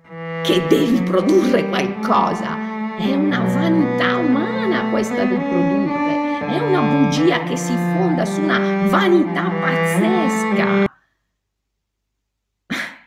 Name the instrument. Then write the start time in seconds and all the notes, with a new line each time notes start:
cello
0.08 E3
0.93 F#3
1.19 G3
1.98 A3
3.05 G3
3.30 B2 F#3
3.81 B3
4.33 A3
5.11 B3
5.36 C#4
5.90 D4
6.41 D3
7.18 E3
7.44 F3
8.22 G3
9.26 F3
9.51 E3
10.01 A3
10.52 G3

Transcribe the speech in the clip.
che devi produrre qualcosa? È una vanità umana questa del produrre, è una bugia che si fonda su una vanità pazzesca.